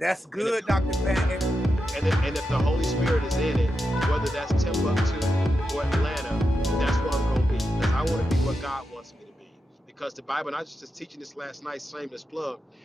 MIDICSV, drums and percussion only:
0, 0, Header, 1, 2, 480
1, 0, Start_track
1, 0, Tempo, 476190
1, 701, Time_signature, 4, 2, 24, 8
1, 9949, End_track
2, 0, Start_track
2, 0, Title_t, "Drums"
2, 700, Note_on_c, 9, 36, 118
2, 801, Note_off_c, 9, 36, 0
2, 939, Note_on_c, 9, 46, 103
2, 1040, Note_off_c, 9, 46, 0
2, 1173, Note_on_c, 9, 39, 126
2, 1180, Note_on_c, 9, 36, 123
2, 1274, Note_off_c, 9, 39, 0
2, 1281, Note_off_c, 9, 36, 0
2, 1420, Note_on_c, 9, 46, 92
2, 1520, Note_off_c, 9, 46, 0
2, 1660, Note_on_c, 9, 36, 119
2, 1761, Note_off_c, 9, 36, 0
2, 1795, Note_on_c, 9, 37, 60
2, 1896, Note_off_c, 9, 37, 0
2, 1899, Note_on_c, 9, 46, 105
2, 2000, Note_off_c, 9, 46, 0
2, 2133, Note_on_c, 9, 39, 126
2, 2140, Note_on_c, 9, 36, 125
2, 2234, Note_off_c, 9, 39, 0
2, 2240, Note_off_c, 9, 36, 0
2, 2377, Note_on_c, 9, 46, 91
2, 2478, Note_off_c, 9, 46, 0
2, 2620, Note_on_c, 9, 36, 125
2, 2721, Note_off_c, 9, 36, 0
2, 2858, Note_on_c, 9, 46, 111
2, 2959, Note_off_c, 9, 46, 0
2, 3092, Note_on_c, 9, 39, 126
2, 3100, Note_on_c, 9, 36, 127
2, 3193, Note_off_c, 9, 39, 0
2, 3201, Note_off_c, 9, 36, 0
2, 3338, Note_on_c, 9, 46, 97
2, 3439, Note_off_c, 9, 46, 0
2, 3580, Note_on_c, 9, 36, 127
2, 3681, Note_off_c, 9, 36, 0
2, 3714, Note_on_c, 9, 37, 61
2, 3815, Note_off_c, 9, 37, 0
2, 3819, Note_on_c, 9, 46, 109
2, 3919, Note_off_c, 9, 46, 0
2, 4053, Note_on_c, 9, 39, 126
2, 4060, Note_on_c, 9, 36, 127
2, 4154, Note_off_c, 9, 39, 0
2, 4161, Note_off_c, 9, 36, 0
2, 4299, Note_on_c, 9, 46, 96
2, 4399, Note_off_c, 9, 46, 0
2, 4540, Note_on_c, 9, 36, 126
2, 4641, Note_off_c, 9, 36, 0
2, 4779, Note_on_c, 9, 46, 114
2, 4880, Note_off_c, 9, 46, 0
2, 5014, Note_on_c, 9, 39, 124
2, 5020, Note_on_c, 9, 36, 127
2, 5114, Note_off_c, 9, 39, 0
2, 5121, Note_off_c, 9, 36, 0
2, 5260, Note_on_c, 9, 46, 99
2, 5360, Note_off_c, 9, 46, 0
2, 5501, Note_on_c, 9, 36, 125
2, 5602, Note_off_c, 9, 36, 0
2, 5635, Note_on_c, 9, 37, 57
2, 5736, Note_off_c, 9, 37, 0
2, 5740, Note_on_c, 9, 46, 113
2, 5840, Note_off_c, 9, 46, 0
2, 5974, Note_on_c, 9, 39, 124
2, 5981, Note_on_c, 9, 36, 127
2, 6075, Note_off_c, 9, 39, 0
2, 6082, Note_off_c, 9, 36, 0
2, 6220, Note_on_c, 9, 46, 96
2, 6321, Note_off_c, 9, 46, 0
2, 6461, Note_on_c, 9, 36, 126
2, 6562, Note_off_c, 9, 36, 0
2, 6699, Note_on_c, 9, 46, 113
2, 6800, Note_off_c, 9, 46, 0
2, 6933, Note_on_c, 9, 39, 120
2, 6940, Note_on_c, 9, 36, 125
2, 7034, Note_off_c, 9, 39, 0
2, 7041, Note_off_c, 9, 36, 0
2, 7179, Note_on_c, 9, 46, 96
2, 7280, Note_off_c, 9, 46, 0
2, 7421, Note_on_c, 9, 36, 126
2, 7521, Note_off_c, 9, 36, 0
2, 7555, Note_on_c, 9, 37, 58
2, 7656, Note_off_c, 9, 37, 0
2, 7659, Note_on_c, 9, 46, 111
2, 7759, Note_off_c, 9, 46, 0
2, 7892, Note_on_c, 9, 39, 119
2, 7900, Note_on_c, 9, 36, 127
2, 7993, Note_off_c, 9, 39, 0
2, 8001, Note_off_c, 9, 36, 0
2, 8136, Note_on_c, 9, 46, 95
2, 8237, Note_off_c, 9, 46, 0
2, 8377, Note_on_c, 9, 49, 90
2, 8380, Note_on_c, 9, 36, 117
2, 8477, Note_off_c, 9, 49, 0
2, 8480, Note_off_c, 9, 36, 0
2, 9949, End_track
0, 0, End_of_file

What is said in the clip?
That's And if good, Dr. Patton. and if, and if the Holy Spirit is in it, whether that's Timbuktu or Atlanta, that's where I'm going to be because I want to be where God wants me to be. Because the Bible, and I was just teaching this last night, shameless plug.